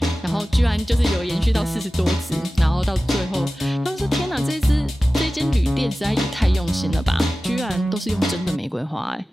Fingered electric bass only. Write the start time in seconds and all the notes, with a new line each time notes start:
Already playing: E2
0.28 E3
0.53 E2
0.92 D#2
1.30 E3
1.55 E3
1.94 E2
2.32 E3
2.58 C#2
2.96 B1
3.35 C#3
3.61 C#3
3.99 C#2
4.37 C#3
4.63 C#2
5.01 B1
5.40 C#3
5.66 C#3
6.04 C#2
6.42 F#2
6.68 F#2
7.06 E2
7.45 F#3
7.70 F#3
8.09 F#2
8.47 F#3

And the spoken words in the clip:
然后居然就是有延续到四十多只，然后到最后，他们说：“天哪，这一支。”这间旅店实在也太用心了吧！居然都是用真的玫瑰花哎。